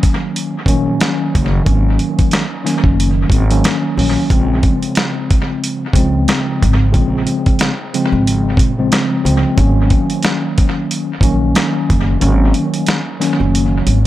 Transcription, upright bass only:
0.66 0.97 A#1 medium
1.35 1.64 F#1 medium
1.67 1.96 G#1 loud
2.84 3.27 F#1 medium
3.30 3.60 G#1 medium
3.97 4.15 A#1 medium
4.30 4.60 A#1 loud
5.94 6.24 C#2 medium
6.63 6.92 G#1 medium
6.94 7.24 A#1 loud
8.12 8.55 G#1 medium
8.57 8.88 A#1 medium
9.25 9.42 C#2 medium
9.58 9.88 G#1 loud
11.21 11.52 A#1 medium
11.90 12.19 F#1 medium
12.22 12.52 G#1 loud
13.40 13.82 F#1 medium
13.87 14.06 G#1 medium

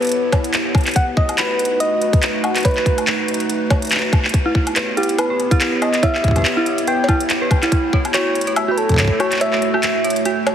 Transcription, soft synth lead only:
0.00 0.54 B4 medium
0.96 1.05 F#5 loud
1.17 1.40 D#5 loud
1.38 1.82 B4 loud
1.80 2.43 D#5 loud
2.44 2.66 F#4 medium
2.65 3.28 B4 medium
4.97 5.20 G4 medium
5.19 5.83 B4 loud
5.82 6.05 D#5 loud
6.03 6.87 E5 loud
6.88 7.47 G5 loud
8.14 8.53 C#5 loud
8.56 8.73 E5 loud
8.71 8.79 B4 medium
8.78 9.22 A4 loud
9.20 9.41 C#5 loud
9.41 10.54 E5 loud

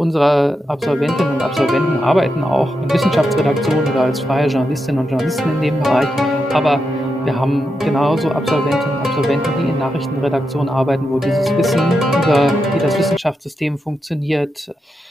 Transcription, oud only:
0.82 1.08 A#3 medium
1.08 1.18 C4 medium
1.19 1.40 C#4 medium
1.40 1.56 C4 medium
1.57 1.68 E4 medium
1.69 2.42 F4 medium
2.90 3.02 C#4 medium
3.02 3.13 C4 medium
3.13 3.23 A#3 medium
3.23 3.37 G#3 medium
3.38 3.56 G#3 medium
3.56 3.64 A#3 medium
3.65 3.70 G#3 medium
3.71 3.86 A#3 medium
3.86 4.71 C4 medium
5.19 5.38 A#3 medium
5.38 5.88 C4 medium
5.85 6.02 C#4 medium
6.02 6.17 C4 medium
6.18 6.52 C#4 medium
6.50 7.44 C4 medium
7.80 8.17 G#3 medium
8.17 8.49 A#3 medium
8.48 8.71 C4 medium
8.72 9.04 C#4 medium
9.05 9.24 C4 medium
9.23 9.43 A#3 medium
9.44 10.51 C4 medium
11.22 11.46 G3 medium
11.46 11.62 G#3 medium
11.64 11.66 A#3 medium
11.68 11.70 G#3 medium
11.72 11.78 A#3 medium
11.78 11.90 C4 medium
11.91 12.01 A#3 medium
12.01 12.12 C4 medium
12.13 12.22 C#4 medium
12.22 12.35 C4 medium
12.35 12.48 A#3 medium
12.49 12.63 G#3 medium
12.64 12.71 G3 medium
12.72 12.79 G3 soft
12.80 12.86 G3 medium
12.88 12.93 G3 soft
12.94 13.01 G3 medium
13.02 13.09 G3 soft
13.11 13.17 G3 medium

